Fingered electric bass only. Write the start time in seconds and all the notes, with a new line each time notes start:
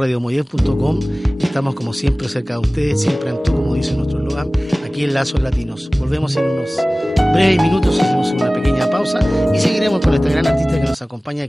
0.60 G#1
1.26 muted fingered electric bass stroke
2.65 A#1
2.92 G#2
3.48 C#2
3.91 C#2
4.56 muted fingered electric bass stroke
5.94 C#2
6.22 C#3
7.18 G#1
7.84 muted fingered electric bass stroke
9.22 A#1
9.50 G#2
10.05 C#2
10.48 C#2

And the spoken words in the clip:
Estamos como siempre cerca de ustedes, siempre Antú, como dice nuestro eslogan, aquí en Lazos Latinos. Volvemos en unos breves minutos, hacemos una pequeña pausa y seguiremos con esta gran artista que nos acompaña,